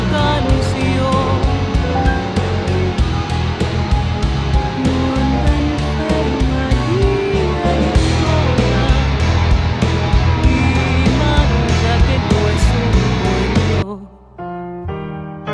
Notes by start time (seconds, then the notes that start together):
Already playing: F#3 B3 D#4 F#4
0.18 B1 B3 D#4 F#4, ride
0.49 F#1 F#2 C#3 F#3 A3 C#4 F#4, kick, ride
0.80 F#1 F#3 A3 C#4 F#4, ride
1.12 F#1 F#3 A3 C#4 F#4, snare, ride
1.43 F#1 F#3 A3 C#4 F#4, kick, snare, ride
1.73 E2 F#2 C#3 F#3 A3 C#4 F#4, kick, ride
2.04 F#3 A3 C#4 F#4, kick, ride
2.35 F#1 F#3 A3 C#4 F#4, snare, ride
2.67 F#1 F#3 A3 C#4 F#4, ride
2.98 E1 E2 B2 E3 G#3 B3 G#4, kick, ride
3.29 E1 E3 G#3 B3 G#4, ride
3.60 E1 E3 G#3 B3 G#4, snare, ride
3.91 E1 E3 G#3 B3 G#4, kick, snare, ride
4.22 C#2 E2 B2 E3 G#3 B3 G#4, kick, ride
4.53 E3 G#3 B3 G#4, kick, ride
4.84 E1 E3 G#3 B3 G#4, snare, ride
5.15 C#2 E3 G#3 B3 G#4, ride
5.46 D2 D3 A3 D4 F#4, kick, ride
5.77 D2 A3 D4 F#4, ride
6.08 D2 D3 A3 D4 F#4, snare, ride
6.39 D2 A3 D4 F#4, kick, ride
6.70 B2 D3 A3 D4 F#4, kick, ride
7.02 A3 D4 F#4, kick, ride
7.33 D2 D3 A3 D4 F#4, snare
7.64 D2 A3 D4 F#4, snare
7.81 snare
7.95 E1 E2 B2 E3 G#3 B3 E4, kick, crash
8.26 E1 E3 G#3 B3 E4, crash
8.57 B1 E3 G#3 B3 E4, snare, crash
8.87 C#2 E3 G#3 B3 E4, kick, crash
9.19 E1 E2 B2 E3 G#3 B3 E4, crash
9.51 E3 G#3 B3 E4, kick, crash
9.82 E1 E3 G#3 B3 E4, snare, crash
10.13 E1 E3 G#3 B3 E4, kick, crash
10.43 E1 E2 B2 E3 G#3 B3 E4, kick, crash
10.74 E1 E3 G#3 B3 E4, crash
11.06 B1 E3 G#3 B3 E4, snare, crash
11.37 C#2 E3 G#3 B3 E4, kick, crash
11.68 E1 E2 B2 E3 G#3 B3 E4, crash
12.00 E3 G#3 B3 E4, kick, crash
12.30 E1 E3 G#3 B3 E4, snare, crash
12.62 A1 E3 G#3 B3 E4, kick, crash
12.93 B1 B2 D#3 A3 B3 F#4, kick, crash
13.25 B1 A3 B3 F#4, crash
13.55 F#1 D#3 A3 B3 F#4, snare, crash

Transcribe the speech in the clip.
canción. No anda enferma, ríe y llora y mancha que no es un cuento,